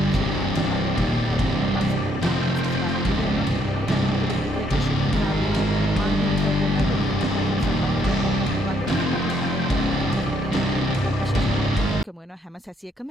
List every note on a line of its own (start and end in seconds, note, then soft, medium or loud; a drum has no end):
0.00 0.12 G2 loud
0.00 0.13 D3 loud
0.00 0.13 G3 loud
0.00 0.13 G3 medium
0.00 0.13 D4 medium
0.00 2.19 G4 medium
0.13 0.93 C1 medium
0.13 0.95 C2 medium
0.13 0.96 G2 loud
0.13 0.96 C3 loud
0.13 2.20 C4 medium
0.13 2.20 D5 medium
0.13 kick medium
0.13 ride medium
0.55 snare loud
0.55 ride loud
0.97 1.36 D#1 loud
0.97 1.37 D#2 medium
0.97 1.38 A#2 loud
0.97 1.38 D#3 loud
0.97 kick loud
0.97 ride medium
1.39 1.78 C1 loud
1.39 1.79 C2 medium
1.39 1.80 G2 loud
1.39 1.80 C3 loud
1.39 kick loud
1.39 ride loud
1.80 2.19 C1 medium
1.80 2.14 C2 medium
1.80 2.14 G2 medium
1.80 ride medium
2.21 3.01 F1 medium
2.21 3.04 F2 loud
2.21 3.04 C3 loud
2.21 3.04 F3 loud
2.21 3.05 F4 medium
2.21 3.05 C5 medium
2.21 3.05 G5 medium
2.21 snare loud
2.21 ride loud
2.64 ride medium
2.87 snare soft
3.05 3.44 C#1 loud
3.05 3.46 C#2 loud
3.05 3.46 G#2 loud
3.05 3.46 C#3 loud
3.05 5.12 C4 medium
3.05 5.12 G4 medium
3.05 5.12 D5 medium
3.05 kick loud
3.05 ride loud
3.47 3.86 C1 medium
3.47 3.80 C2 medium
3.47 3.80 G2 medium
3.47 ride medium
3.87 4.27 C1 loud
3.87 4.29 C2 loud
3.87 4.29 G2 loud
3.87 4.29 C3 loud
3.87 snare loud
3.87 ride loud
4.30 4.69 C1 medium
4.30 4.64 C2 medium
4.30 4.64 G2 medium
4.30 ride medium
4.70 5.10 C#1 loud
4.70 5.12 C#2 medium
4.70 5.12 G#2 loud
4.70 5.12 C#3 medium
4.70 kick loud
4.70 ride loud
5.13 5.92 G#1 loud
5.13 5.97 G#2 medium
5.13 5.97 D#3 loud
5.13 5.98 G#3 loud
5.13 5.97 G#3 medium
5.13 5.96 D#4 medium
5.13 5.96 A#4 medium
5.13 kick loud
5.13 ride medium
5.54 snare loud
5.54 ride loud
5.96 6.75 G1 medium
5.96 6.78 G2 loud
5.96 6.79 D3 loud
5.96 6.79 G3 medium
5.96 6.79 G3 loud
5.96 6.79 D4 medium
5.96 6.78 G4 medium
5.96 kick loud
5.96 ride medium
6.37 ride loud
6.79 7.59 C1 medium
6.79 7.61 C2 medium
6.79 7.61 G2 medium
6.79 7.62 C3 loud
6.79 8.85 C4 medium
6.79 8.85 G4 medium
6.79 8.85 D5 medium
6.79 kick loud
6.79 ride medium
7.21 snare loud
7.21 ride medium
7.62 8.01 D#1 loud
7.62 8.02 D#2 medium
7.62 8.02 A#2 medium
7.62 8.03 D#3 medium
7.62 kick loud
7.62 ride medium
8.04 8.43 C1 loud
8.04 8.44 C2 medium
8.04 8.45 G2 medium
8.04 8.45 C3 medium
8.04 kick loud
8.04 crash loud
8.45 8.84 C1 medium
8.45 8.79 C2 medium
8.45 8.79 G2 medium
8.45 ride medium
8.87 9.66 F1 medium
8.87 9.68 F2 medium
8.87 9.69 C3 loud
8.87 9.69 F3 medium
8.87 9.69 F4 medium
8.87 9.69 C5 medium
8.87 9.69 G5 medium
8.87 snare loud
8.87 ride loud
9.30 ride medium
9.69 10.08 C#1 medium
9.69 10.09 C#2 medium
9.69 10.10 G#2 loud
9.69 10.10 C#3 loud
9.69 11.75 C4 medium
9.69 11.74 G4 medium
9.69 11.74 D5 medium
9.69 kick loud
9.69 ride loud
10.10 10.49 C1 medium
10.10 10.44 C2 medium
10.10 10.45 G2 medium
10.10 ride medium
10.52 10.91 C1 loud
10.52 10.92 C2 loud
10.52 10.92 G2 loud
10.52 10.93 C3 loud
10.52 snare loud
10.52 ride medium
10.93 11.32 C1 medium
10.93 11.27 C2 medium
10.93 11.27 G2 medium
10.93 ride medium
11.35 11.73 C#1 loud
11.35 11.75 C#2 medium
11.35 11.74 G#2 medium
11.35 11.76 C#3 medium
11.35 kick loud
11.35 ride loud
11.76 12.03 G#1 medium
11.76 12.03 G#2 medium
11.76 12.03 D#3 medium
11.76 12.03 G#3 medium
11.76 12.03 D#4 medium
11.76 12.03 A#4 medium
11.76 kick loud
11.76 ride medium